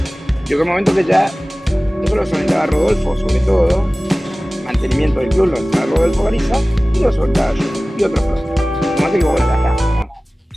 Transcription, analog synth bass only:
0, 0, Header, 1, 2, 480
1, 0, Start_track
1, 0, Tempo, 810811
1, 995, Time_signature, 4, 2, 24, 8
1, 5934, End_track
2, 0, Start_track
2, 0, Title_t, "Analog synth bass"
2, 0, Program_c, 0, 38
2, 989, Note_on_c, 0, 31, 96
2, 1114, Note_off_c, 0, 31, 0
2, 1712, Note_on_c, 0, 26, 86
2, 1929, Note_off_c, 0, 26, 0
2, 1949, Note_on_c, 0, 35, 96
2, 2168, Note_off_c, 0, 35, 0
2, 2193, Note_on_c, 0, 31, 107
2, 2316, Note_off_c, 0, 31, 0
2, 2912, Note_on_c, 0, 33, 98
2, 3036, Note_off_c, 0, 33, 0
2, 3630, Note_on_c, 0, 28, 92
2, 3873, Note_on_c, 0, 33, 86
2, 3882, Note_off_c, 0, 28, 0
2, 4112, Note_on_c, 0, 31, 88
2, 4121, Note_off_c, 0, 33, 0
2, 4355, Note_on_c, 0, 28, 93
2, 4364, Note_off_c, 0, 31, 0
2, 4478, Note_off_c, 0, 28, 0
2, 4834, Note_on_c, 0, 28, 93
2, 4957, Note_off_c, 0, 28, 0
2, 5555, Note_on_c, 0, 35, 91
2, 5770, Note_off_c, 0, 35, 0
2, 5797, Note_on_c, 0, 33, 93
2, 5934, Note_off_c, 0, 33, 0
2, 5934, End_track
0, 0, End_of_file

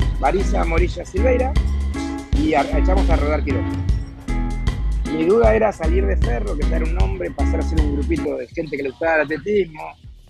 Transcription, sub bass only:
0, 0, Header, 1, 2, 480
1, 0, Start_track
1, 0, Key_signature, 4, "major"
1, 0, Tempo, 777202
1, 482, Time_signature, 4, 2, 24, 8
1, 5096, End_track
2, 0, Start_track
2, 0, Title_t, "Sub bass"
2, 0, Program_c, 0, 38
2, 2, Note_on_c, 0, 30, 87
2, 222, Note_off_c, 0, 30, 0
2, 243, Note_on_c, 0, 32, 89
2, 463, Note_off_c, 0, 32, 0
2, 723, Note_on_c, 0, 37, 98
2, 942, Note_off_c, 0, 37, 0
2, 965, Note_on_c, 0, 37, 98
2, 1184, Note_off_c, 0, 37, 0
2, 1681, Note_on_c, 0, 33, 96
2, 1902, Note_off_c, 0, 33, 0
2, 1922, Note_on_c, 0, 37, 82
2, 2142, Note_off_c, 0, 37, 0
2, 2647, Note_on_c, 0, 28, 95
2, 2865, Note_off_c, 0, 28, 0
2, 2887, Note_on_c, 0, 32, 86
2, 3105, Note_off_c, 0, 32, 0
2, 3611, Note_on_c, 0, 35, 99
2, 3827, Note_off_c, 0, 35, 0
2, 3843, Note_on_c, 0, 30, 85
2, 4063, Note_off_c, 0, 30, 0
2, 4088, Note_on_c, 0, 32, 96
2, 4306, Note_off_c, 0, 32, 0
2, 4566, Note_on_c, 0, 37, 94
2, 4785, Note_off_c, 0, 37, 0
2, 4806, Note_on_c, 0, 37, 91
2, 5025, Note_off_c, 0, 37, 0
2, 5096, End_track
0, 0, End_of_file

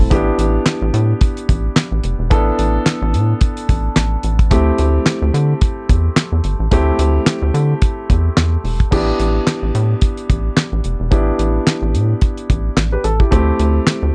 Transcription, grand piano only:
0, 0, Header, 1, 2, 480
1, 0, Start_track
1, 0, Key_signature, 0, "minor"
1, 0, Tempo, 550459
1, 96, Time_signature, 4, 2, 24, 8
1, 12332, End_track
2, 0, Start_track
2, 0, Title_t, "Grand piano"
2, 0, Program_c, 0, 0
2, 0, Note_on_c, 0, 57, 62
2, 0, Note_on_c, 0, 60, 53
2, 0, Note_on_c, 0, 64, 57
2, 0, Note_on_c, 0, 69, 62
2, 87, Note_off_c, 0, 64, 0
2, 90, Note_on_c, 0, 59, 74
2, 95, Note_off_c, 0, 57, 0
2, 96, Note_off_c, 0, 60, 0
2, 96, Note_on_c, 0, 62, 70
2, 99, Note_off_c, 0, 69, 0
2, 101, Note_on_c, 0, 64, 66
2, 105, Note_on_c, 0, 67, 85
2, 1978, Note_off_c, 0, 59, 0
2, 1981, Note_off_c, 0, 62, 0
2, 1983, Note_off_c, 0, 64, 0
2, 1986, Note_off_c, 0, 67, 0
2, 2008, Note_on_c, 0, 59, 77
2, 2014, Note_on_c, 0, 62, 76
2, 2018, Note_on_c, 0, 64, 65
2, 2022, Note_on_c, 0, 69, 93
2, 3897, Note_off_c, 0, 59, 0
2, 3900, Note_off_c, 0, 62, 0
2, 3902, Note_off_c, 0, 64, 0
2, 3904, Note_off_c, 0, 69, 0
2, 3928, Note_on_c, 0, 57, 74
2, 3933, Note_on_c, 0, 60, 73
2, 3939, Note_on_c, 0, 64, 68
2, 3942, Note_on_c, 0, 67, 86
2, 5817, Note_off_c, 0, 57, 0
2, 5820, Note_off_c, 0, 60, 0
2, 5823, Note_off_c, 0, 64, 0
2, 5824, Note_off_c, 0, 67, 0
2, 5853, Note_on_c, 0, 57, 81
2, 5858, Note_on_c, 0, 60, 66
2, 5862, Note_on_c, 0, 64, 73
2, 5867, Note_on_c, 0, 67, 96
2, 7739, Note_off_c, 0, 57, 0
2, 7742, Note_off_c, 0, 60, 0
2, 7744, Note_off_c, 0, 64, 0
2, 7747, Note_off_c, 0, 67, 0
2, 7770, Note_on_c, 0, 59, 66
2, 7776, Note_on_c, 0, 62, 69
2, 7780, Note_on_c, 0, 64, 68
2, 7785, Note_on_c, 0, 67, 78
2, 9658, Note_off_c, 0, 59, 0
2, 9661, Note_off_c, 0, 62, 0
2, 9663, Note_off_c, 0, 64, 0
2, 9666, Note_off_c, 0, 67, 0
2, 9687, Note_on_c, 0, 59, 68
2, 9690, Note_on_c, 0, 62, 71
2, 9695, Note_on_c, 0, 64, 74
2, 9700, Note_on_c, 0, 67, 74
2, 11107, Note_off_c, 0, 64, 0
2, 11109, Note_off_c, 0, 67, 0
2, 11269, Note_on_c, 0, 71, 60
2, 11275, Note_on_c, 0, 67, 55
2, 11338, Note_off_c, 0, 59, 0
2, 11339, Note_off_c, 0, 62, 0
2, 11370, Note_off_c, 0, 71, 0
2, 11372, Note_on_c, 0, 69, 72
2, 11373, Note_off_c, 0, 67, 0
2, 11502, Note_off_c, 0, 69, 0
2, 11508, Note_on_c, 0, 67, 62
2, 11512, Note_on_c, 0, 64, 52
2, 11601, Note_off_c, 0, 64, 0
2, 11604, Note_on_c, 0, 57, 78
2, 11605, Note_off_c, 0, 67, 0
2, 11608, Note_on_c, 0, 60, 68
2, 11615, Note_on_c, 0, 64, 67
2, 11618, Note_on_c, 0, 67, 86
2, 12332, Note_off_c, 0, 57, 0
2, 12332, Note_off_c, 0, 60, 0
2, 12332, Note_off_c, 0, 64, 0
2, 12332, Note_off_c, 0, 67, 0
2, 12332, End_track
0, 0, End_of_file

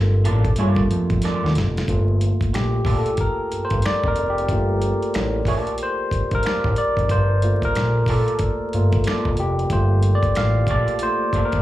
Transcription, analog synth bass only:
0, 0, Header, 1, 2, 480
1, 0, Start_track
1, 0, Key_signature, -2, "minor"
1, 0, Tempo, 652174
1, 1383, Time_signature, 4, 2, 24, 8
1, 8552, End_track
2, 0, Start_track
2, 0, Title_t, "Analog synth bass"
2, 0, Program_c, 0, 38
2, 0, Note_on_c, 0, 31, 98
2, 187, Note_on_c, 0, 33, 104
2, 198, Note_off_c, 0, 31, 0
2, 386, Note_off_c, 0, 33, 0
2, 432, Note_on_c, 0, 43, 103
2, 628, Note_off_c, 0, 43, 0
2, 671, Note_on_c, 0, 41, 92
2, 991, Note_off_c, 0, 41, 0
2, 1061, Note_on_c, 0, 39, 84
2, 1152, Note_on_c, 0, 29, 101
2, 1163, Note_off_c, 0, 39, 0
2, 1348, Note_off_c, 0, 29, 0
2, 1388, Note_on_c, 0, 31, 103
2, 1709, Note_off_c, 0, 31, 0
2, 1872, Note_on_c, 0, 34, 85
2, 2068, Note_off_c, 0, 34, 0
2, 2101, Note_on_c, 0, 34, 86
2, 2225, Note_off_c, 0, 34, 0
2, 2594, Note_on_c, 0, 31, 44
2, 2650, Note_off_c, 0, 31, 0
2, 2735, Note_on_c, 0, 31, 84
2, 2810, Note_off_c, 0, 31, 0
2, 2975, Note_on_c, 0, 29, 92
2, 3050, Note_off_c, 0, 29, 0
2, 3076, Note_on_c, 0, 29, 89
2, 3306, Note_on_c, 0, 31, 92
2, 3317, Note_off_c, 0, 29, 0
2, 3628, Note_off_c, 0, 31, 0
2, 3790, Note_on_c, 0, 33, 90
2, 3987, Note_off_c, 0, 33, 0
2, 4018, Note_on_c, 0, 34, 96
2, 4143, Note_off_c, 0, 34, 0
2, 4505, Note_on_c, 0, 31, 47
2, 4564, Note_off_c, 0, 31, 0
2, 4655, Note_on_c, 0, 31, 86
2, 4730, Note_off_c, 0, 31, 0
2, 4751, Note_on_c, 0, 33, 48
2, 4808, Note_off_c, 0, 33, 0
2, 4893, Note_on_c, 0, 33, 92
2, 4969, Note_off_c, 0, 33, 0
2, 5135, Note_on_c, 0, 29, 83
2, 5210, Note_off_c, 0, 29, 0
2, 5225, Note_on_c, 0, 31, 95
2, 5547, Note_off_c, 0, 31, 0
2, 5714, Note_on_c, 0, 34, 91
2, 5910, Note_off_c, 0, 34, 0
2, 5940, Note_on_c, 0, 34, 89
2, 6064, Note_off_c, 0, 34, 0
2, 6432, Note_on_c, 0, 31, 84
2, 6628, Note_off_c, 0, 31, 0
2, 6816, Note_on_c, 0, 29, 89
2, 6891, Note_off_c, 0, 29, 0
2, 6912, Note_on_c, 0, 29, 85
2, 7108, Note_off_c, 0, 29, 0
2, 7144, Note_on_c, 0, 31, 98
2, 7466, Note_off_c, 0, 31, 0
2, 7637, Note_on_c, 0, 33, 87
2, 7831, Note_off_c, 0, 33, 0
2, 7856, Note_on_c, 0, 34, 100
2, 7982, Note_off_c, 0, 34, 0
2, 8342, Note_on_c, 0, 31, 45
2, 8401, Note_off_c, 0, 31, 0
2, 8490, Note_on_c, 0, 31, 91
2, 8552, Note_off_c, 0, 31, 0
2, 8552, End_track
0, 0, End_of_file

